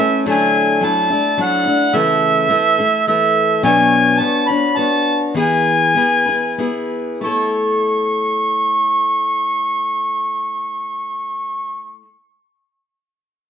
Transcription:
Already playing: steel-string acoustic guitar E4, harmonica E5
0.00 steel-string acoustic guitar A3 C#4
0.26 steel-string acoustic guitar D3 F#3 A3 D4 E4
0.30 harmonica G#5
0.81 steel-string acoustic guitar F#3 A3 D4 E4, harmonica A5
1.10 steel-string acoustic guitar A3 D4 E4
1.38 steel-string acoustic guitar F#3 A3 D4 E4, harmonica F#5
1.65 steel-string acoustic guitar A3 D4 E4
1.93 steel-string acoustic guitar C#3 E3 A3 E4 A4, harmonica E5
2.49 steel-string acoustic guitar E3 A3 E4 A4
2.78 steel-string acoustic guitar A3 E4 A4
3.07 steel-string acoustic guitar E3 A3 E4 A4, harmonica E5
3.63 steel-string acoustic guitar B2 F#3 B3 D4 F#4 C#5, harmonica G#5
4.19 steel-string acoustic guitar B3 D4 F#4 C#5, harmonica A5
4.48 steel-string acoustic guitar B3 D4 F#4 C#5, harmonica B5
4.76 steel-string acoustic guitar B3 D4 F#4 C#5, harmonica A5
5.34 steel-string acoustic guitar E3 B3 E4 G#4 B4, harmonica G#5
5.94 steel-string acoustic guitar B3 E4 G#4 B4
6.26 steel-string acoustic guitar E4 G#4 B4
6.58 steel-string acoustic guitar B3 E4 G#4 B4
7.21 steel-string acoustic guitar A3 E4, harmonica C#6
7.25 steel-string acoustic guitar A4 C#5

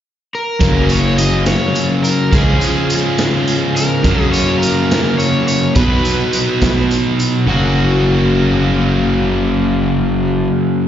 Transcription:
0.35 overdriven electric guitar A#4
0.60 fingered electric bass F#1, distorted electric guitar F#2 C#3 F#3 A#3 C#4, kick, closed hi-hat
0.89 overdriven electric guitar C#5, closed hi-hat
1.18 overdriven electric guitar D#5, closed hi-hat
1.46 overdriven electric guitar C#5, snare, closed hi-hat
1.75 closed hi-hat
2.03 overdriven electric guitar A#4, closed hi-hat
2.32 fingered electric bass C#2, distorted electric guitar C#3 F3 G#3 C#4, overdriven electric guitar G#4, kick, closed hi-hat
2.61 closed hi-hat
2.90 closed hi-hat
3.18 snare, closed hi-hat
3.47 closed hi-hat
3.76 overdriven electric guitar A#4, closed hi-hat
4.04 distorted electric guitar F#2 C#3 F#3 A#3 C#4, fingered electric bass F#2, kick, closed hi-hat
4.32 overdriven electric guitar C#5, closed hi-hat
4.59 overdriven electric guitar A#4, closed hi-hat
4.91 snare, closed hi-hat
5.18 overdriven electric guitar C#5, closed hi-hat
5.47 overdriven electric guitar C#5, closed hi-hat
5.75 fingered electric bass B1, distorted electric guitar B2 F#3 B3, overdriven electric guitar B4, kick, closed hi-hat
5.80 distorted electric guitar D#4
6.05 closed hi-hat
6.33 closed hi-hat
6.62 kick, snare, closed hi-hat
6.91 closed hi-hat
7.19 closed hi-hat
7.46 fingered electric bass F#1, distorted electric guitar F#2 C#3 F#3 A#3, overdriven electric guitar F#4
7.51 distorted electric guitar C#4

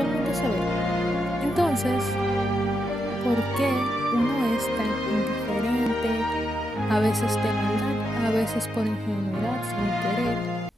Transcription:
Already playing: double bass section A#1, grand piano A#2 A#3 A#4, harp A#2 F3 A#3 C#4 F4 G#5, french horn section D#3, clarinet G3, viola section A#3 C#4, cello section D#4, violin section D#5, flute D#5
0.02 harp A#4
0.23 french horn section F3, clarinet G#3, cello section F4, harp G#4, grand piano C#5, violin section F5, flute F5
0.46 harp A#4
0.67 harp G#4, grand piano A#4, violin section D#5
0.90 harp C#4
1.11 harp A#3, grand piano C#4, violin section C#5
1.33 harp F3
1.54 double bass section G1, harp G2, grand piano G2, viola section G3 A#3, french horn section G3, clarinet A#3, cello section G4, violin section D5 G5, flute G5
1.77 harp D3
2.00 harp A#3, grand piano A#3, violin section C5
2.21 harp D4
2.44 grand piano G4, harp G4, violin section D5
2.67 harp A#4
2.88 french horn section D3, clarinet G3, cello section D4, harp G4, violin section D5, grand piano D5, flute D5
3.09 french horn section G3, clarinet A#3, cello section G4, harp A#4, flute G5, violin section G5
3.31 french horn section A#3, clarinet C#4, harp G4, cello section A#4, grand piano A#4, violin section A#5, flute A#5
3.53 french horn section C#4, harp D4, clarinet F4, cello section C#5, violin section C#6, flute C#6
3.75 harp A#3, grand piano D4, french horn section D4, clarinet G4, cello section D5, flute D6, violin section D6
3.97 harp D3
4.18 grand piano D#2, double bass section D#2, harp D#3, french horn section C4, clarinet D#4, cello section C5, violin section D#5 C6, flute C6
4.41 harp A#3
4.62 grand piano A#3
4.84 harp G4
5.06 grand piano G4, harp A#4
5.28 harp D#5
5.48 french horn section A#3, clarinet D#4, harp A#4, cello section A#4, grand piano D#5, violin section F5 A#5, flute A#5
5.70 harp D#5
5.90 grand piano A#4, harp A#4, violin section G5
6.13 harp G4
6.33 grand piano D#4, harp D#4, violin section D#5
6.75 double bass section G#1, grand piano G#2, harp G#2, french horn section G#3, viola section G#3 C4, clarinet C4, cello section G#4, violin section C5 G#5, flute G#5
6.99 harp D#3
7.20 grand piano C4, harp C4
7.41 harp D#4
7.63 grand piano G#4
7.84 harp C5
8.04 french horn section D#3, clarinet G#3, cello section D#4, harp G#4, grand piano D#5, flute D#5, violin section D#5 F5
8.27 harp C5
8.47 harp G#4, grand piano C5, violin section D#5
8.69 harp D#4
8.91 harp C4, grand piano D#4, violin section C5
9.12 harp D#3
9.32 double bass section A#1, grand piano A#2, harp A#2, french horn section F3, clarinet G#3, viola section G#3 C#4, cello section F4, violin section C#5 F5, flute F5
9.56 harp F3
9.78 double bass section A#1, viola section G#3 C#4, grand piano A#3, harp A#3, violin section D#5
10.01 harp C#4
10.24 double bass section A#1, viola section G#3 C#4, harp G#4, grand piano G#4, violin section F5
10.47 harp A#4

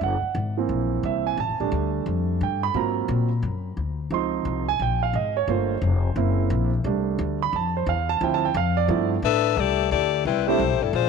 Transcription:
0.01 upright bass F#1, grand piano F#5
0.22 muted upright bass stroke
0.35 upright bass G#1
0.57 grand piano E3 A#3 C4
0.69 upright bass A#1
1.03 upright bass C2, grand piano E5
1.27 grand piano G#5
1.37 upright bass A1, grand piano A5
1.49 upright bass F1
1.60 upright bass D1, grand piano G3 A3 D4
1.72 upright bass D2
2.06 upright bass F2
2.41 upright bass G2, grand piano G5
2.63 grand piano B5
2.74 upright bass G#2, grand piano F#3 A#3 C4 F4 A#5
3.08 upright bass A#2
3.42 upright bass F#2
3.77 upright bass D2
4.10 upright bass C#2, grand piano F3 C4 D#4 C6
4.45 upright bass C2
4.69 grand piano G#5
4.79 upright bass A#1, grand piano G5
5.03 grand piano F5
5.13 upright bass G#1, grand piano D#5
5.37 grand piano C#5
5.48 upright bass G1, grand piano A3 A#3 F4 C5
5.82 upright bass F1
6.16 upright bass F#1, grand piano A#3 C4 E4
6.50 upright bass A#1
6.84 upright bass C2, grand piano G3 A3 D4
7.19 upright bass D2
7.42 grand piano B5
7.53 upright bass F2, grand piano A5
7.77 grand piano C5
7.86 upright bass E2, grand piano F5
8.09 grand piano A5
8.21 upright bass D2, grand piano F3 C4 E4 G5
8.34 grand piano A5
8.45 grand piano G5
8.54 upright bass F2, grand piano F5
8.77 grand piano D5
8.88 upright bass G2, grand piano F3 A3 B3 E4
9.22 upright bass A2, saxophone section D4 A4 B4 E5
9.57 upright bass C2, saxophone section A3 E4 G4 D5
9.91 upright bass D2, saxophone section A3 E4 G4 D5
10.25 upright bass C2, saxophone section G3 C4 E4 B4
10.47 grand piano G3 A3 C4 D4 E4, saxophone section A3 E4 G4 C5
10.59 upright bass B1
10.71 upright bass A1
10.82 upright bass G1, saxophone section G3 D4 E4 A4
10.93 upright bass A#1, saxophone section G#3 D4 F4 C5

